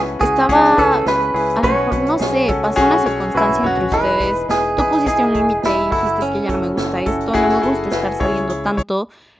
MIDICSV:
0, 0, Header, 1, 5, 480
1, 0, Start_track
1, 0, Key_signature, 4, "major"
1, 0, Tempo, 571374
1, 1377, Time_signature, 4, 2, 24, 8
1, 7422, End_track
2, 0, Start_track
2, 0, Title_t, "Clean electric guitar"
2, 0, Program_c, 0, 27
2, 175, Note_on_c, 0, 68, 86
2, 661, Note_off_c, 0, 68, 0
2, 664, Note_on_c, 0, 69, 94
2, 905, Note_off_c, 0, 69, 0
2, 908, Note_on_c, 0, 71, 104
2, 1377, Note_off_c, 0, 71, 0
2, 1380, Note_on_c, 0, 73, 103
2, 2785, Note_off_c, 0, 73, 0
2, 2835, Note_on_c, 0, 64, 86
2, 3073, Note_off_c, 0, 64, 0
2, 3078, Note_on_c, 0, 66, 80
2, 3308, Note_on_c, 0, 71, 96
2, 3314, Note_off_c, 0, 66, 0
2, 3749, Note_off_c, 0, 71, 0
2, 3787, Note_on_c, 0, 68, 94
2, 4021, Note_off_c, 0, 68, 0
2, 4031, Note_on_c, 0, 68, 86
2, 4259, Note_off_c, 0, 68, 0
2, 4269, Note_on_c, 0, 68, 86
2, 4749, Note_off_c, 0, 68, 0
2, 4752, Note_on_c, 0, 64, 90
2, 4965, Note_off_c, 0, 64, 0
2, 4975, Note_on_c, 0, 64, 72
2, 5223, Note_off_c, 0, 64, 0
2, 5226, Note_on_c, 0, 61, 82
2, 6628, Note_off_c, 0, 61, 0
2, 7422, End_track
3, 0, Start_track
3, 0, Title_t, "Grand piano"
3, 0, Program_c, 1, 0
3, 0, Control_c, 1, 64, 127
3, 0, Note_on_c, 1, 49, 65
3, 0, Note_on_c, 1, 61, 73
3, 0, Note_on_c, 1, 64, 69
3, 0, Note_on_c, 1, 66, 76
3, 0, Note_on_c, 1, 68, 79
3, 0, Note_on_c, 1, 71, 78
3, 145, Note_off_c, 1, 64, 0
3, 146, Note_off_c, 1, 61, 0
3, 147, Note_off_c, 1, 71, 0
3, 160, Note_on_c, 1, 61, 75
3, 163, Note_off_c, 1, 66, 0
3, 163, Note_on_c, 1, 64, 69
3, 163, Note_on_c, 1, 66, 76
3, 380, Note_off_c, 1, 61, 0
3, 381, Note_off_c, 1, 64, 0
3, 381, Note_off_c, 1, 66, 0
3, 412, Note_on_c, 1, 61, 99
3, 412, Note_on_c, 1, 64, 94
3, 414, Note_off_c, 1, 68, 0
3, 414, Note_on_c, 1, 68, 110
3, 626, Note_off_c, 1, 61, 0
3, 626, Note_off_c, 1, 64, 0
3, 627, Note_off_c, 1, 68, 0
3, 646, Note_on_c, 1, 61, 80
3, 648, Note_on_c, 1, 64, 64
3, 649, Note_on_c, 1, 71, 91
3, 863, Note_off_c, 1, 61, 0
3, 864, Note_off_c, 1, 64, 0
3, 864, Note_off_c, 1, 71, 0
3, 891, Note_on_c, 1, 61, 70
3, 897, Note_on_c, 1, 64, 62
3, 897, Note_on_c, 1, 68, 73
3, 1105, Note_off_c, 1, 61, 0
3, 1108, Note_off_c, 1, 64, 0
3, 1108, Note_off_c, 1, 68, 0
3, 1126, Note_on_c, 1, 61, 76
3, 1128, Note_on_c, 1, 64, 73
3, 1130, Note_on_c, 1, 68, 83
3, 1343, Note_off_c, 1, 61, 0
3, 1344, Note_off_c, 1, 64, 0
3, 1345, Note_off_c, 1, 68, 0
3, 1368, Note_on_c, 1, 61, 94
3, 1370, Note_on_c, 1, 66, 83
3, 1371, Note_on_c, 1, 47, 62
3, 1372, Note_on_c, 1, 71, 102
3, 1389, Control_c, 1, 64, 0
3, 1395, Note_off_c, 1, 49, 0
3, 1518, Control_c, 1, 64, 127
3, 1584, Note_off_c, 1, 61, 0
3, 1585, Note_off_c, 1, 66, 0
3, 1586, Note_off_c, 1, 71, 0
3, 1604, Note_on_c, 1, 61, 67
3, 1605, Note_on_c, 1, 71, 76
3, 1607, Note_on_c, 1, 66, 63
3, 1822, Note_off_c, 1, 61, 0
3, 1823, Note_off_c, 1, 66, 0
3, 1823, Note_off_c, 1, 71, 0
3, 1843, Note_on_c, 1, 61, 69
3, 1844, Note_on_c, 1, 66, 65
3, 1844, Note_on_c, 1, 68, 77
3, 2060, Note_off_c, 1, 47, 0
3, 2061, Note_off_c, 1, 61, 0
3, 2062, Note_off_c, 1, 66, 0
3, 2062, Note_off_c, 1, 68, 0
3, 2086, Note_on_c, 1, 61, 87
3, 2086, Note_on_c, 1, 69, 92
3, 2088, Note_on_c, 1, 66, 72
3, 2303, Note_off_c, 1, 61, 0
3, 2303, Note_off_c, 1, 69, 0
3, 2304, Note_off_c, 1, 66, 0
3, 2318, Note_on_c, 1, 61, 119
3, 2320, Note_on_c, 1, 68, 127
3, 2321, Note_on_c, 1, 66, 111
3, 2539, Note_off_c, 1, 61, 0
3, 2540, Note_off_c, 1, 66, 0
3, 2540, Note_off_c, 1, 68, 0
3, 2567, Note_on_c, 1, 61, 86
3, 2571, Note_on_c, 1, 73, 96
3, 2572, Note_on_c, 1, 66, 73
3, 2783, Note_off_c, 1, 61, 0
3, 2785, Note_off_c, 1, 73, 0
3, 2786, Note_off_c, 1, 66, 0
3, 2809, Note_on_c, 1, 61, 79
3, 2812, Note_on_c, 1, 66, 75
3, 2813, Note_on_c, 1, 71, 87
3, 3024, Note_off_c, 1, 61, 0
3, 3026, Note_off_c, 1, 66, 0
3, 3026, Note_off_c, 1, 71, 0
3, 3056, Note_on_c, 1, 61, 90
3, 3059, Note_on_c, 1, 73, 97
3, 3060, Note_on_c, 1, 66, 75
3, 3268, Note_off_c, 1, 61, 0
3, 3269, Note_off_c, 1, 73, 0
3, 3270, Note_off_c, 1, 66, 0
3, 3293, Note_on_c, 1, 63, 90
3, 3295, Note_on_c, 1, 64, 81
3, 3298, Note_on_c, 1, 52, 59
3, 3299, Note_on_c, 1, 68, 87
3, 3305, Control_c, 1, 64, 0
3, 3447, Control_c, 1, 64, 127
3, 3506, Note_off_c, 1, 63, 0
3, 3507, Note_off_c, 1, 64, 0
3, 3509, Note_off_c, 1, 68, 0
3, 3532, Note_on_c, 1, 63, 63
3, 3535, Note_on_c, 1, 64, 58
3, 3537, Note_on_c, 1, 71, 73
3, 3746, Note_off_c, 1, 63, 0
3, 3747, Note_off_c, 1, 64, 0
3, 3748, Note_off_c, 1, 71, 0
3, 3767, Note_on_c, 1, 63, 70
3, 3773, Note_on_c, 1, 71, 73
3, 3774, Note_on_c, 1, 64, 63
3, 3983, Note_off_c, 1, 63, 0
3, 3984, Note_off_c, 1, 52, 0
3, 3986, Note_off_c, 1, 71, 0
3, 3987, Note_off_c, 1, 64, 0
3, 4015, Note_on_c, 1, 63, 68
3, 4017, Note_on_c, 1, 64, 61
3, 4021, Note_on_c, 1, 71, 77
3, 4227, Note_off_c, 1, 63, 0
3, 4228, Note_off_c, 1, 64, 0
3, 4230, Note_off_c, 1, 71, 0
3, 4252, Note_on_c, 1, 63, 86
3, 4252, Note_on_c, 1, 64, 80
3, 4257, Note_on_c, 1, 68, 101
3, 4466, Note_off_c, 1, 63, 0
3, 4466, Note_off_c, 1, 64, 0
3, 4468, Note_off_c, 1, 68, 0
3, 4491, Note_on_c, 1, 63, 68
3, 4495, Note_on_c, 1, 64, 67
3, 4497, Note_on_c, 1, 68, 82
3, 4705, Note_off_c, 1, 63, 0
3, 4707, Note_off_c, 1, 64, 0
3, 4709, Note_off_c, 1, 68, 0
3, 4723, Note_on_c, 1, 63, 66
3, 4726, Note_on_c, 1, 64, 55
3, 4728, Note_on_c, 1, 68, 61
3, 4941, Note_off_c, 1, 63, 0
3, 4943, Note_off_c, 1, 64, 0
3, 4944, Note_off_c, 1, 68, 0
3, 4960, Note_on_c, 1, 64, 69
3, 4965, Note_on_c, 1, 66, 68
3, 4966, Note_on_c, 1, 69, 81
3, 4987, Control_c, 1, 64, 0
3, 5113, Control_c, 1, 64, 127
3, 5391, Note_off_c, 1, 64, 0
3, 5394, Note_off_c, 1, 66, 0
3, 5394, Note_off_c, 1, 69, 0
3, 5442, Note_on_c, 1, 64, 72
3, 5446, Note_on_c, 1, 69, 76
3, 5447, Note_on_c, 1, 66, 63
3, 5661, Note_off_c, 1, 64, 0
3, 5663, Note_off_c, 1, 66, 0
3, 5663, Note_off_c, 1, 69, 0
3, 5690, Note_on_c, 1, 64, 68
3, 5691, Note_on_c, 1, 66, 60
3, 5696, Note_on_c, 1, 69, 71
3, 5905, Note_off_c, 1, 64, 0
3, 5905, Note_off_c, 1, 66, 0
3, 5908, Note_off_c, 1, 69, 0
3, 5929, Note_on_c, 1, 66, 70
3, 5931, Note_on_c, 1, 69, 91
3, 5932, Note_on_c, 1, 64, 78
3, 6145, Note_off_c, 1, 66, 0
3, 6145, Note_off_c, 1, 69, 0
3, 6146, Note_off_c, 1, 64, 0
3, 6163, Note_on_c, 1, 64, 117
3, 6168, Note_on_c, 1, 68, 127
3, 6170, Note_on_c, 1, 66, 100
3, 6381, Note_off_c, 1, 64, 0
3, 6384, Note_off_c, 1, 68, 0
3, 6385, Note_off_c, 1, 66, 0
3, 6398, Note_on_c, 1, 64, 93
3, 6403, Note_on_c, 1, 66, 77
3, 6405, Note_on_c, 1, 69, 96
3, 6619, Note_off_c, 1, 64, 0
3, 6621, Note_off_c, 1, 66, 0
3, 6622, Note_off_c, 1, 69, 0
3, 6649, Note_on_c, 1, 66, 67
3, 6650, Note_on_c, 1, 64, 79
3, 6650, Note_on_c, 1, 71, 81
3, 6865, Note_off_c, 1, 64, 0
3, 6865, Note_off_c, 1, 66, 0
3, 6865, Note_off_c, 1, 71, 0
3, 6886, Note_on_c, 1, 49, 76
3, 6887, Note_on_c, 1, 64, 85
3, 6888, Note_on_c, 1, 68, 77
3, 6891, Note_on_c, 1, 73, 102
3, 6907, Control_c, 1, 64, 0
3, 7038, Control_c, 1, 64, 127
3, 7315, Note_off_c, 1, 64, 0
3, 7315, Note_off_c, 1, 68, 0
3, 7317, Note_off_c, 1, 73, 0
3, 7368, Note_on_c, 1, 64, 81
3, 7368, Note_on_c, 1, 68, 72
3, 7371, Note_on_c, 1, 73, 96
3, 7422, Note_off_c, 1, 49, 0
3, 7422, Note_off_c, 1, 64, 0
3, 7422, Note_off_c, 1, 68, 0
3, 7422, Note_off_c, 1, 73, 0
3, 7422, End_track
4, 0, Start_track
4, 0, Title_t, "Fingered electric bass"
4, 0, Program_c, 2, 33
4, 0, Note_on_c, 2, 37, 103
4, 130, Note_off_c, 2, 37, 0
4, 178, Note_on_c, 2, 37, 86
4, 374, Note_off_c, 2, 37, 0
4, 411, Note_on_c, 2, 37, 104
4, 610, Note_off_c, 2, 37, 0
4, 655, Note_on_c, 2, 37, 97
4, 853, Note_off_c, 2, 37, 0
4, 889, Note_on_c, 2, 37, 92
4, 1089, Note_off_c, 2, 37, 0
4, 1127, Note_on_c, 2, 37, 98
4, 1328, Note_off_c, 2, 37, 0
4, 1373, Note_on_c, 2, 35, 104
4, 1571, Note_off_c, 2, 35, 0
4, 1612, Note_on_c, 2, 35, 90
4, 1810, Note_off_c, 2, 35, 0
4, 1848, Note_on_c, 2, 35, 99
4, 2095, Note_off_c, 2, 35, 0
4, 2095, Note_on_c, 2, 37, 81
4, 2293, Note_off_c, 2, 37, 0
4, 2330, Note_on_c, 2, 35, 97
4, 2529, Note_off_c, 2, 35, 0
4, 2568, Note_on_c, 2, 35, 84
4, 2768, Note_off_c, 2, 35, 0
4, 2812, Note_on_c, 2, 35, 91
4, 3011, Note_off_c, 2, 35, 0
4, 3047, Note_on_c, 2, 35, 107
4, 3248, Note_off_c, 2, 35, 0
4, 3291, Note_on_c, 2, 28, 83
4, 3490, Note_off_c, 2, 28, 0
4, 3529, Note_on_c, 2, 28, 78
4, 3729, Note_off_c, 2, 28, 0
4, 3768, Note_on_c, 2, 28, 91
4, 4016, Note_off_c, 2, 28, 0
4, 4016, Note_on_c, 2, 30, 73
4, 4251, Note_off_c, 2, 30, 0
4, 4251, Note_on_c, 2, 28, 91
4, 4450, Note_off_c, 2, 28, 0
4, 4495, Note_on_c, 2, 28, 88
4, 4693, Note_off_c, 2, 28, 0
4, 4738, Note_on_c, 2, 28, 89
4, 4935, Note_off_c, 2, 28, 0
4, 4973, Note_on_c, 2, 30, 98
4, 5368, Note_off_c, 2, 30, 0
4, 5453, Note_on_c, 2, 30, 80
4, 5651, Note_off_c, 2, 30, 0
4, 5695, Note_on_c, 2, 30, 92
4, 5892, Note_off_c, 2, 30, 0
4, 5935, Note_on_c, 2, 30, 85
4, 6133, Note_off_c, 2, 30, 0
4, 6171, Note_on_c, 2, 30, 80
4, 6370, Note_off_c, 2, 30, 0
4, 6415, Note_on_c, 2, 30, 88
4, 6613, Note_off_c, 2, 30, 0
4, 6655, Note_on_c, 2, 30, 89
4, 6852, Note_off_c, 2, 30, 0
4, 6896, Note_on_c, 2, 37, 111
4, 7290, Note_off_c, 2, 37, 0
4, 7373, Note_on_c, 2, 37, 80
4, 7422, Note_off_c, 2, 37, 0
4, 7422, End_track
5, 0, Start_track
5, 0, Title_t, "Drums"
5, 55, Note_on_c, 9, 42, 36
5, 139, Note_off_c, 9, 42, 0
5, 172, Note_on_c, 9, 42, 74
5, 177, Note_on_c, 9, 36, 100
5, 256, Note_off_c, 9, 42, 0
5, 261, Note_off_c, 9, 36, 0
5, 300, Note_on_c, 9, 42, 55
5, 384, Note_off_c, 9, 42, 0
5, 413, Note_on_c, 9, 36, 89
5, 414, Note_on_c, 9, 42, 92
5, 497, Note_off_c, 9, 36, 0
5, 498, Note_off_c, 9, 42, 0
5, 537, Note_on_c, 9, 38, 36
5, 621, Note_off_c, 9, 38, 0
5, 656, Note_on_c, 9, 42, 63
5, 657, Note_on_c, 9, 36, 77
5, 740, Note_off_c, 9, 42, 0
5, 741, Note_off_c, 9, 36, 0
5, 770, Note_on_c, 9, 42, 41
5, 854, Note_off_c, 9, 42, 0
5, 894, Note_on_c, 9, 38, 116
5, 978, Note_off_c, 9, 38, 0
5, 1020, Note_on_c, 9, 42, 38
5, 1104, Note_off_c, 9, 42, 0
5, 1139, Note_on_c, 9, 46, 66
5, 1223, Note_off_c, 9, 46, 0
5, 1258, Note_on_c, 9, 42, 55
5, 1342, Note_off_c, 9, 42, 0
5, 1373, Note_on_c, 9, 36, 107
5, 1374, Note_on_c, 9, 42, 85
5, 1457, Note_off_c, 9, 36, 0
5, 1458, Note_off_c, 9, 42, 0
5, 1492, Note_on_c, 9, 42, 36
5, 1576, Note_off_c, 9, 42, 0
5, 1612, Note_on_c, 9, 36, 90
5, 1616, Note_on_c, 9, 42, 84
5, 1696, Note_off_c, 9, 36, 0
5, 1700, Note_off_c, 9, 42, 0
5, 1734, Note_on_c, 9, 42, 44
5, 1818, Note_off_c, 9, 42, 0
5, 1854, Note_on_c, 9, 38, 108
5, 1938, Note_off_c, 9, 38, 0
5, 2087, Note_on_c, 9, 42, 62
5, 2094, Note_on_c, 9, 36, 97
5, 2171, Note_off_c, 9, 42, 0
5, 2178, Note_off_c, 9, 36, 0
5, 2215, Note_on_c, 9, 42, 52
5, 2299, Note_off_c, 9, 42, 0
5, 2331, Note_on_c, 9, 42, 96
5, 2332, Note_on_c, 9, 36, 86
5, 2415, Note_off_c, 9, 42, 0
5, 2416, Note_off_c, 9, 36, 0
5, 2572, Note_on_c, 9, 42, 61
5, 2656, Note_off_c, 9, 42, 0
5, 2689, Note_on_c, 9, 42, 39
5, 2773, Note_off_c, 9, 42, 0
5, 2814, Note_on_c, 9, 48, 61
5, 2898, Note_off_c, 9, 48, 0
5, 2935, Note_on_c, 9, 47, 67
5, 3019, Note_off_c, 9, 47, 0
5, 3052, Note_on_c, 9, 45, 82
5, 3136, Note_off_c, 9, 45, 0
5, 3171, Note_on_c, 9, 43, 89
5, 3255, Note_off_c, 9, 43, 0
5, 3290, Note_on_c, 9, 49, 78
5, 3292, Note_on_c, 9, 36, 108
5, 3374, Note_off_c, 9, 49, 0
5, 3376, Note_off_c, 9, 36, 0
5, 3413, Note_on_c, 9, 42, 29
5, 3497, Note_off_c, 9, 42, 0
5, 3532, Note_on_c, 9, 36, 81
5, 3539, Note_on_c, 9, 42, 72
5, 3616, Note_off_c, 9, 36, 0
5, 3623, Note_off_c, 9, 42, 0
5, 3654, Note_on_c, 9, 42, 36
5, 3738, Note_off_c, 9, 42, 0
5, 3775, Note_on_c, 9, 38, 113
5, 3859, Note_off_c, 9, 38, 0
5, 3900, Note_on_c, 9, 42, 31
5, 3984, Note_off_c, 9, 42, 0
5, 4015, Note_on_c, 9, 42, 71
5, 4018, Note_on_c, 9, 36, 89
5, 4099, Note_off_c, 9, 42, 0
5, 4102, Note_off_c, 9, 36, 0
5, 4137, Note_on_c, 9, 42, 53
5, 4221, Note_off_c, 9, 42, 0
5, 4254, Note_on_c, 9, 36, 85
5, 4256, Note_on_c, 9, 42, 85
5, 4338, Note_off_c, 9, 36, 0
5, 4340, Note_off_c, 9, 42, 0
5, 4378, Note_on_c, 9, 42, 38
5, 4462, Note_off_c, 9, 42, 0
5, 4489, Note_on_c, 9, 42, 65
5, 4497, Note_on_c, 9, 36, 70
5, 4573, Note_off_c, 9, 42, 0
5, 4581, Note_off_c, 9, 36, 0
5, 4610, Note_on_c, 9, 42, 39
5, 4694, Note_off_c, 9, 42, 0
5, 4733, Note_on_c, 9, 38, 115
5, 4817, Note_off_c, 9, 38, 0
5, 4860, Note_on_c, 9, 42, 34
5, 4944, Note_off_c, 9, 42, 0
5, 4974, Note_on_c, 9, 36, 94
5, 4974, Note_on_c, 9, 46, 65
5, 5058, Note_off_c, 9, 36, 0
5, 5058, Note_off_c, 9, 46, 0
5, 5095, Note_on_c, 9, 42, 49
5, 5179, Note_off_c, 9, 42, 0
5, 5213, Note_on_c, 9, 42, 79
5, 5297, Note_off_c, 9, 42, 0
5, 5332, Note_on_c, 9, 42, 33
5, 5416, Note_off_c, 9, 42, 0
5, 5453, Note_on_c, 9, 36, 83
5, 5457, Note_on_c, 9, 42, 69
5, 5537, Note_off_c, 9, 36, 0
5, 5541, Note_off_c, 9, 42, 0
5, 5571, Note_on_c, 9, 42, 38
5, 5655, Note_off_c, 9, 42, 0
5, 5690, Note_on_c, 9, 38, 109
5, 5774, Note_off_c, 9, 38, 0
5, 5931, Note_on_c, 9, 42, 66
5, 5937, Note_on_c, 9, 36, 85
5, 6015, Note_off_c, 9, 42, 0
5, 6021, Note_off_c, 9, 36, 0
5, 6053, Note_on_c, 9, 42, 54
5, 6137, Note_off_c, 9, 42, 0
5, 6170, Note_on_c, 9, 42, 85
5, 6174, Note_on_c, 9, 36, 83
5, 6254, Note_off_c, 9, 42, 0
5, 6258, Note_off_c, 9, 36, 0
5, 6294, Note_on_c, 9, 38, 35
5, 6378, Note_off_c, 9, 38, 0
5, 6409, Note_on_c, 9, 42, 63
5, 6493, Note_off_c, 9, 42, 0
5, 6529, Note_on_c, 9, 42, 37
5, 6613, Note_off_c, 9, 42, 0
5, 6648, Note_on_c, 9, 38, 116
5, 6732, Note_off_c, 9, 38, 0
5, 6777, Note_on_c, 9, 42, 34
5, 6861, Note_off_c, 9, 42, 0
5, 6896, Note_on_c, 9, 36, 103
5, 6898, Note_on_c, 9, 46, 58
5, 6980, Note_off_c, 9, 36, 0
5, 6982, Note_off_c, 9, 46, 0
5, 7020, Note_on_c, 9, 42, 56
5, 7104, Note_off_c, 9, 42, 0
5, 7137, Note_on_c, 9, 42, 85
5, 7221, Note_off_c, 9, 42, 0
5, 7253, Note_on_c, 9, 42, 34
5, 7337, Note_off_c, 9, 42, 0
5, 7376, Note_on_c, 9, 36, 88
5, 7381, Note_on_c, 9, 42, 77
5, 7422, Note_off_c, 9, 36, 0
5, 7422, Note_off_c, 9, 42, 0
5, 7422, End_track
0, 0, End_of_file